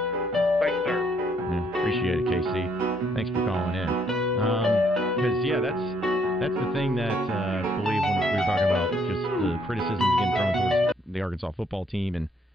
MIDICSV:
0, 0, Header, 1, 3, 480
1, 0, Start_track
1, 0, Tempo, 536673
1, 1731, Time_signature, 4, 2, 24, 8
1, 9770, End_track
2, 0, Start_track
2, 0, Title_t, "Electric slide guitar"
2, 0, Program_c, 0, 29
2, 0, Note_on_c, 0, 71, 103
2, 288, Note_off_c, 0, 71, 0
2, 309, Note_on_c, 0, 74, 86
2, 594, Note_off_c, 0, 74, 0
2, 606, Note_on_c, 0, 71, 82
2, 772, Note_off_c, 0, 71, 0
2, 783, Note_on_c, 0, 66, 83
2, 1536, Note_off_c, 0, 66, 0
2, 1564, Note_on_c, 0, 66, 95
2, 2963, Note_off_c, 0, 66, 0
2, 3659, Note_on_c, 0, 71, 105
2, 4120, Note_off_c, 0, 71, 0
2, 4153, Note_on_c, 0, 74, 90
2, 4436, Note_off_c, 0, 74, 0
2, 4439, Note_on_c, 0, 71, 81
2, 4608, Note_off_c, 0, 71, 0
2, 4635, Note_on_c, 0, 66, 80
2, 5383, Note_off_c, 0, 66, 0
2, 5395, Note_on_c, 0, 66, 100
2, 6800, Note_off_c, 0, 66, 0
2, 7028, Note_on_c, 0, 81, 100
2, 7176, Note_off_c, 0, 81, 0
2, 7185, Note_on_c, 0, 78, 88
2, 7334, Note_off_c, 0, 78, 0
2, 7348, Note_on_c, 0, 76, 98
2, 7496, Note_off_c, 0, 76, 0
2, 7496, Note_on_c, 0, 78, 93
2, 7650, Note_off_c, 0, 78, 0
2, 7666, Note_on_c, 0, 74, 94
2, 7815, Note_off_c, 0, 74, 0
2, 7827, Note_on_c, 0, 71, 86
2, 7976, Note_off_c, 0, 71, 0
2, 7982, Note_on_c, 0, 68, 106
2, 8444, Note_off_c, 0, 68, 0
2, 8950, Note_on_c, 0, 83, 112
2, 9098, Note_off_c, 0, 83, 0
2, 9104, Note_on_c, 0, 78, 87
2, 9255, Note_off_c, 0, 78, 0
2, 9260, Note_on_c, 0, 76, 84
2, 9413, Note_off_c, 0, 76, 0
2, 9429, Note_on_c, 0, 78, 95
2, 9577, Note_off_c, 0, 78, 0
2, 9578, Note_on_c, 0, 74, 95
2, 9732, Note_off_c, 0, 74, 0
2, 9738, Note_on_c, 0, 71, 92
2, 9770, Note_off_c, 0, 71, 0
2, 9770, End_track
3, 0, Start_track
3, 0, Title_t, "Upright piano"
3, 0, Program_c, 1, 0
3, 0, Note_on_c, 1, 41, 65
3, 112, Note_on_c, 1, 68, 68
3, 114, Note_on_c, 1, 62, 68
3, 117, Note_on_c, 1, 67, 70
3, 122, Note_on_c, 1, 71, 73
3, 191, Note_off_c, 1, 41, 0
3, 202, Note_off_c, 1, 68, 0
3, 203, Note_off_c, 1, 62, 0
3, 204, Note_off_c, 1, 67, 0
3, 207, Note_off_c, 1, 71, 0
3, 292, Note_on_c, 1, 41, 67
3, 585, Note_on_c, 1, 67, 61
3, 587, Note_on_c, 1, 62, 70
3, 588, Note_on_c, 1, 68, 70
3, 591, Note_on_c, 1, 70, 85
3, 672, Note_off_c, 1, 41, 0
3, 678, Note_off_c, 1, 67, 0
3, 679, Note_off_c, 1, 62, 0
3, 680, Note_off_c, 1, 68, 0
3, 681, Note_off_c, 1, 70, 0
3, 766, Note_on_c, 1, 41, 65
3, 1056, Note_on_c, 1, 67, 68
3, 1058, Note_on_c, 1, 68, 63
3, 1059, Note_on_c, 1, 62, 73
3, 1064, Note_on_c, 1, 71, 78
3, 1148, Note_off_c, 1, 41, 0
3, 1154, Note_off_c, 1, 67, 0
3, 1154, Note_off_c, 1, 68, 0
3, 1155, Note_off_c, 1, 62, 0
3, 1157, Note_off_c, 1, 71, 0
3, 1237, Note_on_c, 1, 41, 71
3, 1543, Note_on_c, 1, 62, 69
3, 1544, Note_on_c, 1, 67, 61
3, 1547, Note_on_c, 1, 68, 65
3, 1548, Note_on_c, 1, 71, 75
3, 1624, Note_off_c, 1, 41, 0
3, 1636, Note_off_c, 1, 62, 0
3, 1637, Note_off_c, 1, 67, 0
3, 1639, Note_off_c, 1, 68, 0
3, 1639, Note_off_c, 1, 71, 0
3, 1724, Note_on_c, 1, 47, 72
3, 2020, Note_on_c, 1, 59, 77
3, 2023, Note_on_c, 1, 63, 62
3, 2026, Note_on_c, 1, 66, 63
3, 2027, Note_on_c, 1, 71, 82
3, 2108, Note_off_c, 1, 47, 0
3, 2115, Note_off_c, 1, 59, 0
3, 2117, Note_off_c, 1, 63, 0
3, 2118, Note_off_c, 1, 66, 0
3, 2119, Note_off_c, 1, 71, 0
3, 2196, Note_on_c, 1, 42, 84
3, 2499, Note_on_c, 1, 59, 89
3, 2504, Note_on_c, 1, 66, 82
3, 2508, Note_on_c, 1, 63, 79
3, 2508, Note_on_c, 1, 71, 99
3, 2583, Note_off_c, 1, 42, 0
3, 2594, Note_off_c, 1, 59, 0
3, 2597, Note_off_c, 1, 66, 0
3, 2599, Note_off_c, 1, 63, 0
3, 2599, Note_off_c, 1, 71, 0
3, 2687, Note_on_c, 1, 47, 84
3, 2991, Note_on_c, 1, 59, 84
3, 2992, Note_on_c, 1, 63, 74
3, 2999, Note_on_c, 1, 66, 83
3, 2999, Note_on_c, 1, 71, 95
3, 3069, Note_off_c, 1, 47, 0
3, 3080, Note_off_c, 1, 59, 0
3, 3081, Note_off_c, 1, 63, 0
3, 3084, Note_off_c, 1, 66, 0
3, 3085, Note_off_c, 1, 71, 0
3, 3166, Note_on_c, 1, 42, 87
3, 3465, Note_on_c, 1, 59, 87
3, 3467, Note_on_c, 1, 63, 77
3, 3467, Note_on_c, 1, 66, 76
3, 3469, Note_on_c, 1, 71, 96
3, 3549, Note_off_c, 1, 42, 0
3, 3557, Note_off_c, 1, 59, 0
3, 3558, Note_off_c, 1, 66, 0
3, 3559, Note_off_c, 1, 63, 0
3, 3560, Note_off_c, 1, 71, 0
3, 3635, Note_on_c, 1, 47, 71
3, 3949, Note_on_c, 1, 59, 72
3, 3950, Note_on_c, 1, 63, 70
3, 3952, Note_on_c, 1, 66, 67
3, 3952, Note_on_c, 1, 71, 81
3, 4022, Note_off_c, 1, 47, 0
3, 4039, Note_off_c, 1, 59, 0
3, 4040, Note_off_c, 1, 63, 0
3, 4041, Note_off_c, 1, 66, 0
3, 4041, Note_off_c, 1, 71, 0
3, 4127, Note_on_c, 1, 42, 73
3, 4436, Note_on_c, 1, 59, 70
3, 4437, Note_on_c, 1, 63, 65
3, 4439, Note_on_c, 1, 66, 63
3, 4444, Note_on_c, 1, 71, 78
3, 4509, Note_off_c, 1, 42, 0
3, 4523, Note_off_c, 1, 59, 0
3, 4524, Note_off_c, 1, 63, 0
3, 4524, Note_off_c, 1, 66, 0
3, 4527, Note_off_c, 1, 71, 0
3, 4612, Note_on_c, 1, 47, 67
3, 4911, Note_on_c, 1, 59, 68
3, 4912, Note_on_c, 1, 63, 63
3, 4918, Note_on_c, 1, 69, 76
3, 4919, Note_on_c, 1, 66, 63
3, 4992, Note_off_c, 1, 47, 0
3, 5001, Note_off_c, 1, 59, 0
3, 5001, Note_off_c, 1, 63, 0
3, 5004, Note_off_c, 1, 69, 0
3, 5005, Note_off_c, 1, 66, 0
3, 5094, Note_on_c, 1, 42, 72
3, 5385, Note_on_c, 1, 63, 62
3, 5386, Note_on_c, 1, 66, 66
3, 5388, Note_on_c, 1, 59, 68
3, 5391, Note_on_c, 1, 73, 74
3, 5473, Note_off_c, 1, 42, 0
3, 5478, Note_off_c, 1, 63, 0
3, 5478, Note_off_c, 1, 66, 0
3, 5479, Note_off_c, 1, 59, 0
3, 5481, Note_off_c, 1, 73, 0
3, 5575, Note_on_c, 1, 42, 71
3, 5865, Note_on_c, 1, 61, 70
3, 5866, Note_on_c, 1, 58, 72
3, 5866, Note_on_c, 1, 66, 67
3, 5870, Note_on_c, 1, 70, 79
3, 5954, Note_off_c, 1, 42, 0
3, 5958, Note_off_c, 1, 61, 0
3, 5959, Note_off_c, 1, 58, 0
3, 5959, Note_off_c, 1, 66, 0
3, 5961, Note_off_c, 1, 70, 0
3, 6040, Note_on_c, 1, 49, 82
3, 6345, Note_on_c, 1, 61, 76
3, 6347, Note_on_c, 1, 58, 85
3, 6349, Note_on_c, 1, 73, 95
3, 6350, Note_on_c, 1, 66, 79
3, 6426, Note_off_c, 1, 49, 0
3, 6438, Note_off_c, 1, 61, 0
3, 6439, Note_off_c, 1, 58, 0
3, 6440, Note_off_c, 1, 73, 0
3, 6441, Note_off_c, 1, 66, 0
3, 6519, Note_on_c, 1, 42, 82
3, 6828, Note_on_c, 1, 61, 76
3, 6830, Note_on_c, 1, 58, 87
3, 6834, Note_on_c, 1, 66, 78
3, 6834, Note_on_c, 1, 70, 87
3, 6906, Note_off_c, 1, 42, 0
3, 6920, Note_off_c, 1, 61, 0
3, 6921, Note_off_c, 1, 58, 0
3, 6923, Note_off_c, 1, 66, 0
3, 6923, Note_off_c, 1, 70, 0
3, 7003, Note_on_c, 1, 49, 70
3, 7298, Note_on_c, 1, 58, 67
3, 7302, Note_on_c, 1, 61, 62
3, 7304, Note_on_c, 1, 66, 68
3, 7305, Note_on_c, 1, 68, 78
3, 7388, Note_off_c, 1, 49, 0
3, 7395, Note_off_c, 1, 58, 0
3, 7397, Note_off_c, 1, 61, 0
3, 7398, Note_off_c, 1, 66, 0
3, 7399, Note_off_c, 1, 68, 0
3, 7476, Note_on_c, 1, 40, 68
3, 7777, Note_on_c, 1, 64, 63
3, 7778, Note_on_c, 1, 59, 75
3, 7779, Note_on_c, 1, 68, 66
3, 7780, Note_on_c, 1, 71, 84
3, 7865, Note_off_c, 1, 40, 0
3, 7875, Note_off_c, 1, 59, 0
3, 7875, Note_off_c, 1, 64, 0
3, 7876, Note_off_c, 1, 68, 0
3, 7877, Note_off_c, 1, 71, 0
3, 7965, Note_on_c, 1, 47, 68
3, 8263, Note_on_c, 1, 59, 74
3, 8264, Note_on_c, 1, 64, 69
3, 8268, Note_on_c, 1, 71, 77
3, 8269, Note_on_c, 1, 68, 65
3, 8350, Note_off_c, 1, 47, 0
3, 8358, Note_off_c, 1, 59, 0
3, 8359, Note_off_c, 1, 64, 0
3, 8361, Note_off_c, 1, 68, 0
3, 8361, Note_off_c, 1, 71, 0
3, 8450, Note_on_c, 1, 40, 72
3, 8752, Note_on_c, 1, 59, 83
3, 8757, Note_on_c, 1, 68, 78
3, 8758, Note_on_c, 1, 71, 90
3, 8759, Note_on_c, 1, 64, 80
3, 8833, Note_off_c, 1, 40, 0
3, 8843, Note_off_c, 1, 59, 0
3, 8845, Note_off_c, 1, 68, 0
3, 8846, Note_off_c, 1, 71, 0
3, 8847, Note_off_c, 1, 64, 0
3, 8930, Note_on_c, 1, 47, 77
3, 9228, Note_on_c, 1, 59, 68
3, 9232, Note_on_c, 1, 71, 82
3, 9233, Note_on_c, 1, 64, 66
3, 9235, Note_on_c, 1, 68, 67
3, 9313, Note_off_c, 1, 47, 0
3, 9322, Note_off_c, 1, 59, 0
3, 9324, Note_off_c, 1, 64, 0
3, 9324, Note_off_c, 1, 71, 0
3, 9325, Note_off_c, 1, 68, 0
3, 9421, Note_on_c, 1, 47, 73
3, 9716, Note_on_c, 1, 59, 74
3, 9718, Note_on_c, 1, 63, 69
3, 9722, Note_on_c, 1, 66, 66
3, 9725, Note_on_c, 1, 71, 78
3, 9770, Note_off_c, 1, 47, 0
3, 9770, Note_off_c, 1, 59, 0
3, 9770, Note_off_c, 1, 63, 0
3, 9770, Note_off_c, 1, 66, 0
3, 9770, Note_off_c, 1, 71, 0
3, 9770, End_track
0, 0, End_of_file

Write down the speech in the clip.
Thanks, sir. Yeah, appreciate it, Casey. Thanks for calling in. Because yeah, that's that's the thing that uh, I believe when we were talking about just the criticisms getting thrown towards the Arkansas football team and